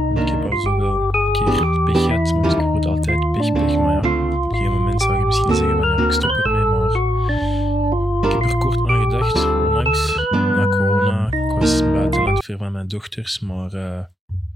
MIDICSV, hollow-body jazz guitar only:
0, 0, Header, 1, 2, 480
1, 0, Start_track
1, 0, Tempo, 483871
1, 1596, Time_signature, 4, 2, 24, 8
1, 12309, End_track
2, 0, Start_track
2, 0, Title_t, "Hollow-body jazz guitar"
2, 0, Program_c, 0, 26
2, 160, Note_on_c, 0, 51, 51
2, 170, Note_on_c, 0, 58, 54
2, 177, Note_on_c, 0, 62, 59
2, 453, Note_off_c, 0, 51, 0
2, 457, Note_off_c, 0, 58, 0
2, 461, Note_off_c, 0, 62, 0
2, 1452, Note_on_c, 0, 52, 55
2, 1461, Note_on_c, 0, 59, 57
2, 1462, Note_on_c, 0, 67, 62
2, 1464, Note_on_c, 0, 62, 69
2, 1585, Note_off_c, 0, 52, 0
2, 1589, Note_off_c, 0, 59, 0
2, 1590, Note_off_c, 0, 67, 0
2, 1591, Note_off_c, 0, 62, 0
2, 1931, Note_on_c, 0, 52, 66
2, 1933, Note_on_c, 0, 59, 72
2, 1939, Note_on_c, 0, 62, 79
2, 1941, Note_on_c, 0, 67, 84
2, 2065, Note_off_c, 0, 52, 0
2, 2066, Note_off_c, 0, 59, 0
2, 2069, Note_off_c, 0, 62, 0
2, 2070, Note_off_c, 0, 67, 0
2, 2416, Note_on_c, 0, 51, 74
2, 2423, Note_on_c, 0, 61, 69
2, 2424, Note_on_c, 0, 55, 79
2, 2434, Note_on_c, 0, 65, 74
2, 2547, Note_off_c, 0, 51, 0
2, 2551, Note_off_c, 0, 55, 0
2, 2551, Note_off_c, 0, 61, 0
2, 2556, Note_off_c, 0, 65, 0
2, 3524, Note_on_c, 0, 50, 45
2, 3529, Note_on_c, 0, 57, 46
2, 3531, Note_on_c, 0, 60, 47
2, 3533, Note_on_c, 0, 65, 53
2, 3815, Note_off_c, 0, 50, 0
2, 3817, Note_off_c, 0, 57, 0
2, 3818, Note_off_c, 0, 60, 0
2, 3819, Note_off_c, 0, 65, 0
2, 4001, Note_on_c, 0, 50, 60
2, 4004, Note_on_c, 0, 60, 57
2, 4006, Note_on_c, 0, 57, 52
2, 4009, Note_on_c, 0, 65, 62
2, 4293, Note_off_c, 0, 50, 0
2, 4294, Note_off_c, 0, 60, 0
2, 4296, Note_off_c, 0, 57, 0
2, 4297, Note_off_c, 0, 65, 0
2, 5446, Note_on_c, 0, 58, 56
2, 5448, Note_on_c, 0, 50, 48
2, 5456, Note_on_c, 0, 60, 58
2, 5461, Note_on_c, 0, 66, 60
2, 5736, Note_off_c, 0, 58, 0
2, 5737, Note_off_c, 0, 50, 0
2, 5741, Note_off_c, 0, 60, 0
2, 5743, Note_off_c, 0, 66, 0
2, 5931, Note_on_c, 0, 50, 47
2, 5934, Note_on_c, 0, 58, 52
2, 5940, Note_on_c, 0, 60, 48
2, 5943, Note_on_c, 0, 66, 51
2, 6219, Note_off_c, 0, 50, 0
2, 6220, Note_off_c, 0, 58, 0
2, 6223, Note_off_c, 0, 60, 0
2, 6224, Note_off_c, 0, 66, 0
2, 8165, Note_on_c, 0, 55, 73
2, 8171, Note_on_c, 0, 62, 72
2, 8173, Note_on_c, 0, 65, 69
2, 8180, Note_on_c, 0, 70, 78
2, 8302, Note_off_c, 0, 55, 0
2, 8305, Note_off_c, 0, 62, 0
2, 8306, Note_off_c, 0, 65, 0
2, 8309, Note_off_c, 0, 70, 0
2, 9281, Note_on_c, 0, 55, 72
2, 9282, Note_on_c, 0, 50, 70
2, 9288, Note_on_c, 0, 65, 77
2, 9290, Note_on_c, 0, 60, 66
2, 9573, Note_off_c, 0, 55, 0
2, 9574, Note_off_c, 0, 50, 0
2, 9577, Note_off_c, 0, 65, 0
2, 9578, Note_off_c, 0, 60, 0
2, 10249, Note_on_c, 0, 53, 67
2, 10255, Note_on_c, 0, 59, 75
2, 10255, Note_on_c, 0, 62, 74
2, 10537, Note_off_c, 0, 53, 0
2, 10540, Note_off_c, 0, 59, 0
2, 10540, Note_off_c, 0, 62, 0
2, 11518, Note_on_c, 0, 53, 82
2, 11530, Note_on_c, 0, 58, 82
2, 11532, Note_on_c, 0, 63, 81
2, 12123, Note_off_c, 0, 53, 0
2, 12129, Note_off_c, 0, 58, 0
2, 12130, Note_off_c, 0, 63, 0
2, 12309, End_track
0, 0, End_of_file